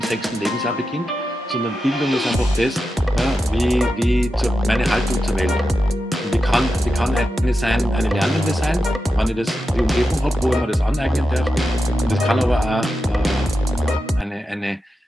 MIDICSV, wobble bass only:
0, 0, Header, 1, 2, 480
1, 0, Start_track
1, 0, Key_signature, -2, "minor"
1, 0, Tempo, 419580
1, 757, Time_signature, 4, 2, 24, 8
1, 16252, End_track
2, 0, Start_track
2, 0, Title_t, "Wobble bass"
2, 0, Program_c, 0, 39
2, 2678, Note_on_c, 0, 31, 100
2, 2899, Note_off_c, 0, 31, 0
2, 3398, Note_on_c, 0, 31, 93
2, 3859, Note_off_c, 0, 31, 0
2, 3878, Note_on_c, 0, 38, 99
2, 4219, Note_off_c, 0, 38, 0
2, 4239, Note_on_c, 0, 33, 104
2, 4460, Note_off_c, 0, 33, 0
2, 4959, Note_on_c, 0, 33, 106
2, 5420, Note_off_c, 0, 33, 0
2, 5439, Note_on_c, 0, 31, 95
2, 5660, Note_off_c, 0, 31, 0
2, 5679, Note_on_c, 0, 29, 94
2, 6140, Note_off_c, 0, 29, 0
2, 6159, Note_on_c, 0, 38, 98
2, 6499, Note_off_c, 0, 38, 0
2, 6518, Note_on_c, 0, 31, 98
2, 6739, Note_off_c, 0, 31, 0
2, 7238, Note_on_c, 0, 31, 91
2, 7699, Note_off_c, 0, 31, 0
2, 7718, Note_on_c, 0, 38, 103
2, 8060, Note_off_c, 0, 38, 0
2, 8079, Note_on_c, 0, 33, 104
2, 8300, Note_off_c, 0, 33, 0
2, 8799, Note_on_c, 0, 33, 100
2, 9260, Note_off_c, 0, 33, 0
2, 9279, Note_on_c, 0, 43, 92
2, 9980, Note_off_c, 0, 43, 0
2, 10000, Note_on_c, 0, 31, 103
2, 10220, Note_off_c, 0, 31, 0
2, 10358, Note_on_c, 0, 36, 100
2, 10579, Note_off_c, 0, 36, 0
2, 11078, Note_on_c, 0, 36, 94
2, 11539, Note_off_c, 0, 36, 0
2, 11558, Note_on_c, 0, 31, 101
2, 11900, Note_off_c, 0, 31, 0
2, 11919, Note_on_c, 0, 38, 102
2, 12140, Note_off_c, 0, 38, 0
2, 12639, Note_on_c, 0, 38, 104
2, 13100, Note_off_c, 0, 38, 0
2, 13119, Note_on_c, 0, 36, 96
2, 13340, Note_off_c, 0, 36, 0
2, 13359, Note_on_c, 0, 34, 96
2, 13820, Note_off_c, 0, 34, 0
2, 13839, Note_on_c, 0, 43, 100
2, 14179, Note_off_c, 0, 43, 0
2, 14198, Note_on_c, 0, 36, 102
2, 14419, Note_off_c, 0, 36, 0
2, 14918, Note_on_c, 0, 36, 98
2, 15379, Note_off_c, 0, 36, 0
2, 15398, Note_on_c, 0, 31, 103
2, 15740, Note_off_c, 0, 31, 0
2, 15759, Note_on_c, 0, 38, 97
2, 15980, Note_off_c, 0, 38, 0
2, 16252, End_track
0, 0, End_of_file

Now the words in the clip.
sechsten Lebensjahr beginnt, sondern Bildung ist einfach das, ja, wie, wie zur, meine Haltung zur Welt. Und die kann, die kann eine sein, eine Lernende sein, wenn ich das, die Umgebung habe, wo ich mir das aneignen darf. Und das kann aber auch äh, eine, eine